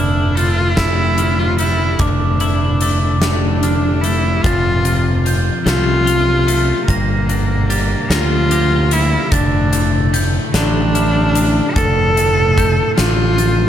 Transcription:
0.00 1.96 F1 medium
0.00 1.59 D2 medium
0.00 0.37 D4 medium
0.00 2.00 E4 medium
0.00 0.38 F6 medium
0.36 1.58 A3 medium
0.36 0.79 F4 medium
0.36 1.19 A6 medium
0.36 closed hi-hat soft
0.77 2.81 A2 medium
0.77 1.40 E4 medium
0.77 kick medium
0.77 snare loud
0.77 closed hi-hat medium
1.18 3.22 D3 medium
1.18 2.01 F6 medium
1.18 closed hi-hat medium
1.39 1.59 F4 medium
1.58 2.81 A3 medium
1.58 2.02 E4 medium
1.58 closed hi-hat soft
1.99 4.40 F1 medium
1.99 4.04 D2 medium
1.99 3.21 D4 medium
1.99 2.81 D6 medium
1.99 kick medium
1.99 closed hi-hat medium
2.40 4.45 E4 medium
2.40 closed hi-hat soft
2.81 4.03 A3 medium
2.81 3.64 D6 medium
2.81 closed hi-hat soft
3.22 4.44 A2 medium
3.22 4.02 D4 medium
3.22 snare medium
3.22 closed hi-hat medium
3.63 4.45 D3 medium
3.63 4.45 F6 medium
3.63 closed hi-hat medium
4.01 4.45 A3 medium
4.01 4.43 E4 medium
4.01 closed hi-hat medium
4.42 5.50 F1 medium
4.42 6.48 F2 medium
4.42 5.25 F4 medium
4.42 kick medium
4.42 closed hi-hat medium
4.46 5.27 A6 medium
4.85 6.88 C3 medium
4.85 closed hi-hat medium
5.25 6.91 F3 medium
5.25 6.08 G6 medium
5.25 closed hi-hat soft
5.65 6.72 C2 medium
5.65 6.46 A3 medium
5.65 6.84 F4 medium
5.65 snare loud
5.65 closed hi-hat medium
6.06 6.91 F4 medium
6.06 6.89 F6 medium
6.06 closed hi-hat medium
6.47 6.88 A3 medium
6.47 closed hi-hat medium
6.87 7.94 G1 medium
6.87 8.91 G2 medium
6.87 8.12 A#3 medium
6.87 7.70 A#6 medium
6.87 kick medium
6.87 closed hi-hat medium
7.29 9.32 D3 medium
7.29 closed hi-hat medium
7.70 9.32 G3 medium
7.70 8.51 A6 medium
7.70 closed hi-hat medium
8.10 9.15 D2 medium
8.10 8.91 A#3 medium
8.10 8.94 F4 medium
8.10 snare medium
8.10 closed hi-hat medium
8.51 9.33 G4 medium
8.51 9.33 A#6 medium
8.51 closed hi-hat medium
8.91 9.32 A#3 medium
8.91 9.35 E4 medium
8.91 closed hi-hat medium
9.32 10.37 F1 medium
9.32 11.35 D2 medium
9.32 10.14 D4 medium
9.32 10.14 A6 medium
9.32 kick loud
9.32 closed hi-hat loud
9.73 10.12 A2 medium
9.73 closed hi-hat medium
10.13 12.15 A2 medium
10.13 10.95 G6 medium
10.13 closed hi-hat medium
10.53 11.59 A1 medium
10.53 11.34 D3 medium
10.53 11.76 D4 loud
10.53 snare medium
10.53 closed hi-hat medium
10.95 12.98 E4 medium
10.95 11.76 F6 medium
10.95 closed hi-hat medium
11.35 12.97 D3 medium
11.35 closed hi-hat medium
11.74 12.81 F1 medium
11.74 13.68 D2 medium
11.74 12.96 A4 loud
11.74 12.57 A6 medium
11.74 kick loud
11.74 closed hi-hat medium
12.16 12.56 A2 medium
12.16 closed hi-hat medium
12.57 13.68 A2 medium
12.57 13.38 G6 medium
12.57 kick medium
12.57 closed hi-hat medium
12.97 13.68 A1 medium
12.97 13.68 D3 medium
12.97 13.68 F4 medium
12.97 snare medium
12.97 closed hi-hat medium
13.38 13.68 A6 medium
13.38 closed hi-hat medium

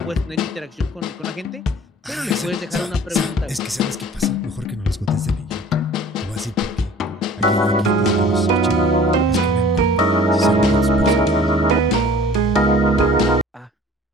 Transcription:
0.16 kick medium
0.37 snare medium
0.37 hi-hat pedal medium
0.80 kick medium
1.01 snare soft
1.23 snare soft
1.45 high tom soft
1.66 kick medium
1.66 hi-hat pedal medium
2.30 snare medium
2.52 snare soft
2.73 snare medium
2.94 kick medium
2.94 hi-hat pedal medium
3.16 snare loud
3.37 kick medium
3.58 snare soft
3.80 snare loud
4.01 snare soft
4.22 hi-hat pedal medium
4.22 high tom medium
4.44 high tom soft
4.65 high tom soft
4.86 kick medium
5.08 mid tom medium
5.29 kick medium
5.50 snare soft
5.50 hi-hat pedal medium
5.72 mid tom medium
5.93 snare medium
6.15 snare soft
6.36 snare soft
6.57 snare medium
6.78 kick medium
6.78 hi-hat pedal medium
7.00 floor tom medium
7.21 snare medium
7.41 8.04 G#2 medium
7.41 7.81 G3 medium
7.41 7.81 C#4 medium
7.41 7.81 E4 medium
7.41 7.81 F#4 medium
7.41 7.81 B4 medium
7.41 ride medium
7.85 9.22 F#3 medium
7.85 8.46 G#3 medium
7.85 9.22 D#4 medium
7.85 9.22 F4 medium
7.85 8.46 G#4 medium
7.85 ride soft
8.06 8.68 F#2 medium
8.06 snare medium
8.06 hi-hat pedal medium
8.06 ride medium
8.49 9.10 B3 medium
8.49 9.10 B4 medium
8.49 ride soft
8.69 9.32 D#2 medium
8.69 ride medium
9.13 9.35 C4 medium
9.13 9.34 C5 loud
9.13 ride soft
9.33 9.96 F2 medium
9.33 snare medium
9.33 hi-hat pedal medium
9.33 ride medium
9.37 9.78 B3 medium
9.37 9.78 B4 medium
9.77 10.38 A#3 medium
9.77 10.38 A#4 medium
9.77 kick medium
9.77 ride soft
9.97 10.60 F#2 medium
9.97 11.78 G#3 medium
9.97 11.78 C#4 medium
9.97 11.78 D#4 medium
9.97 11.79 E4 medium
9.97 11.79 A#4 medium
9.97 ride medium
10.42 11.03 G#3 medium
10.42 11.02 G#4 medium
10.42 ride soft
10.61 11.24 C#2 medium
10.61 snare medium
10.61 hi-hat pedal medium
10.61 ride medium
11.06 11.67 A#3 medium
11.06 11.67 A#4 medium
11.06 snare medium
11.06 ride soft
11.26 11.88 D#2 medium
11.26 ride medium
11.69 11.91 B3 medium
11.69 11.91 B4 loud
11.69 ride soft
11.90 12.53 A#1 medium
11.90 12.34 A#3 medium
11.90 12.34 A#4 medium
11.90 snare medium
11.90 hi-hat pedal soft
11.90 ride medium
12.34 12.95 G#3 medium
12.34 12.95 G#4 medium
12.34 ride medium
12.55 13.18 C#2 medium
12.55 13.41 G#3 medium
12.55 13.41 B3 medium
12.55 13.41 D#4 medium
12.55 13.41 F4 medium
12.55 13.41 A#4 medium
12.55 ride medium
12.98 13.41 G#3 medium
12.98 13.41 G#4 medium
12.98 kick soft
12.98 ride soft
13.19 13.41 B1 medium
13.19 snare medium
13.19 hi-hat pedal soft
13.19 ride medium

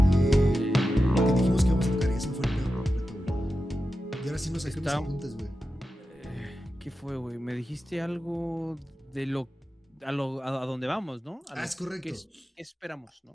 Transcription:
0.00 0.23 F#1 medium
0.00 1.08 F#3 medium
0.00 1.08 A3 medium
0.00 1.09 C#4 medium
0.00 1.09 E4 medium
0.00 1.09 G#4 medium
0.12 closed hi-hat soft
0.32 0.48 F#1 medium
0.32 closed hi-hat medium
0.55 closed hi-hat soft
0.75 snare loud
0.75 closed hi-hat soft
0.97 1.92 B1 medium
0.97 closed hi-hat soft
1.15 3.19 F#3 medium
1.15 3.19 B3 medium
1.15 3.20 C#4 medium
1.15 3.20 E4 medium
1.15 3.21 A4 loud
1.15 closed hi-hat medium
1.39 closed hi-hat soft
1.59 kick loud
1.59 closed hi-hat soft
1.81 snare soft
1.81 closed hi-hat soft
2.01 kick medium
2.01 closed hi-hat medium
2.23 muted fretless electric bass stroke soft
2.23 closed hi-hat soft
2.43 2.59 A1 medium
2.43 snare loud
2.43 closed hi-hat soft
2.66 2.80 B1 loud
2.66 closed hi-hat soft
2.86 kick loud
2.86 closed hi-hat medium
3.08 closed hi-hat soft
3.27 3.59 F#1 loud
3.27 4.88 F#3 medium
3.27 4.89 A3 medium
3.27 4.89 C#4 medium
3.27 4.89 E4 medium
3.27 4.90 G#4 medium
3.27 kick loud
3.27 closed hi-hat soft
3.50 closed hi-hat soft
3.70 3.86 F#1 medium
3.70 closed hi-hat medium
3.93 closed hi-hat soft
4.13 snare loud
4.13 closed hi-hat soft
4.35 4.88 F#1 medium
4.35 closed hi-hat soft
4.55 closed hi-hat medium
4.77 closed hi-hat soft
4.96 6.15 F#3 medium
4.96 6.15 B3 medium
4.96 6.16 D#4 medium
4.96 6.16 E4 medium
4.96 6.17 G#4 medium
4.96 kick loud
4.96 closed hi-hat soft
5.19 closed hi-hat soft
5.39 kick medium
5.39 closed hi-hat medium
5.61 5.76 E1 loud
5.61 closed hi-hat medium
5.81 snare loud
5.81 closed hi-hat medium
6.03 closed hi-hat soft
6.22 6.99 F#1 medium
6.22 7.84 F#3 medium
6.22 7.84 A3 medium
6.22 7.85 C#4 medium
6.22 7.85 E4 medium
6.22 7.85 G#4 medium
6.22 closed hi-hat medium
6.46 closed hi-hat medium
6.66 kick loud
6.66 closed hi-hat soft
6.88 closed hi-hat soft
7.08 7.24 F#1 medium
7.08 closed hi-hat medium
7.30 closed hi-hat medium
7.51 snare loud
7.51 closed hi-hat medium
7.73 8.79 B1 medium
7.73 closed hi-hat soft
7.91 9.95 F#3 medium
7.91 9.96 B3 medium
7.91 9.96 C#4 medium
7.91 9.96 E4 medium
7.91 9.97 A4 loud
7.91 closed hi-hat medium
8.15 closed hi-hat medium
8.35 kick loud
8.35 closed hi-hat medium
8.57 snare soft
8.57 closed hi-hat soft
8.77 8.93 F#1 medium
8.77 kick medium
8.77 closed hi-hat medium
8.99 9.95 A1 medium
8.99 closed hi-hat medium
9.20 snare loud
9.20 closed hi-hat medium
9.42 closed hi-hat soft
9.62 kick loud
9.62 closed hi-hat medium
9.84 closed hi-hat soft

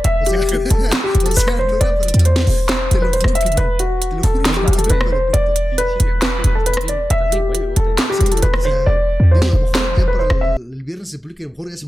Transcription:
0.04 0.68 E1 loud
0.04 0.24 E5 loud
0.04 closed hi-hat medium
0.26 0.68 G4 medium
0.26 closed hi-hat medium
0.49 closed hi-hat medium
0.70 0.92 E1 loud
0.70 1.02 A4 medium
0.70 closed hi-hat medium
0.92 snare loud
0.92 clap loud
0.92 closed hi-hat medium
1.04 1.23 G4 medium
1.15 1.36 E1 loud
1.15 closed hi-hat medium
1.20 closed hi-hat medium
1.26 1.36 A4 medium
1.26 closed hi-hat medium
1.31 closed hi-hat medium
1.37 1.79 E1 loud
1.37 1.56 B4 medium
1.37 closed hi-hat medium
1.48 cross-stick loud
1.59 1.79 C5 medium
1.81 2.13 E1 loud
1.81 2.22 D5 loud
1.81 closed hi-hat medium
2.03 closed hi-hat soft
2.08 closed hi-hat medium
2.14 2.46 E2 loud
2.14 closed hi-hat medium
2.19 closed hi-hat medium
2.25 2.67 C5 medium
2.25 closed hi-hat medium
2.36 snare medium
2.47 2.89 E1 loud
2.47 open hi-hat soft
2.69 3.00 C5 medium
2.69 snare loud
2.69 clap loud
2.69 closed hi-hat medium
2.91 3.23 E1 loud
2.91 closed hi-hat medium
3.02 3.12 B4 medium
3.13 3.33 C5 medium
3.13 closed hi-hat medium
3.21 3.56 E1 loud
3.21 cross-stick loud
3.21 closed hi-hat medium
3.28 closed hi-hat soft
3.35 3.55 E5 medium
3.35 closed hi-hat medium
3.41 closed hi-hat medium
3.46 closed hi-hat medium
3.52 closed hi-hat soft
3.57 4.21 E1 loud
3.57 3.77 B4 medium
3.57 closed hi-hat medium
3.79 4.21 F#4 medium
3.79 closed hi-hat medium
4.02 closed hi-hat medium
4.23 4.66 E1 loud
4.23 4.55 A4 medium
4.23 closed hi-hat medium
4.45 snare loud
4.45 clap medium
4.45 closed hi-hat medium
4.56 4.76 G4 medium
4.68 4.89 E1 loud
4.68 closed hi-hat medium
4.73 closed hi-hat medium
4.78 4.88 A4 medium
4.78 closed hi-hat medium
4.84 closed hi-hat medium
4.90 5.32 E1 loud
4.90 5.09 B4 medium
4.90 closed hi-hat medium
5.01 cross-stick loud
5.12 5.32 C5 medium
5.33 5.97 E1 loud
5.33 5.75 D5 loud
5.33 closed hi-hat medium
5.56 closed hi-hat medium
5.78 6.19 B4 medium
5.78 closed hi-hat medium
6.00 6.42 E1 loud
6.00 closed hi-hat medium
6.22 6.53 B4 loud
6.22 snare loud
6.22 clap medium
6.22 closed hi-hat medium
6.44 7.08 E1 loud
6.44 closed hi-hat medium
6.55 6.65 A4 medium
6.66 6.86 B4 medium
6.66 closed hi-hat medium
6.73 cross-stick loud
6.73 closed hi-hat medium
6.81 closed hi-hat soft
6.88 7.08 D5 medium
6.88 closed hi-hat medium
7.10 7.74 E1 loud
7.10 7.30 E5 loud
7.10 closed hi-hat medium
7.32 7.74 G4 medium
7.32 closed hi-hat medium
7.55 closed hi-hat medium
7.76 7.98 E1 loud
7.76 8.08 A4 medium
7.76 closed hi-hat medium
7.98 snare loud
7.98 clap medium
7.98 closed hi-hat medium
8.10 8.29 G4 medium
8.21 8.42 E1 loud
8.21 closed hi-hat medium
8.26 closed hi-hat medium
8.32 8.41 A4 medium
8.32 closed hi-hat medium
8.37 closed hi-hat medium
8.42 8.85 E1 loud
8.42 8.62 B4 medium
8.42 closed hi-hat medium
8.54 cross-stick medium
8.65 8.84 C5 medium
8.86 9.18 E1 loud
8.86 9.28 D5 loud
9.20 9.52 E2 loud
9.31 9.73 C5 medium
9.42 snare medium
9.53 9.95 E1 loud
9.75 10.06 C5 medium
9.75 snare loud
9.75 clap loud
9.97 10.29 E1 loud
10.08 10.18 B4 medium
10.19 10.39 C5 medium
10.30 10.57 E1 loud
10.30 cross-stick loud
10.41 10.57 E5 medium

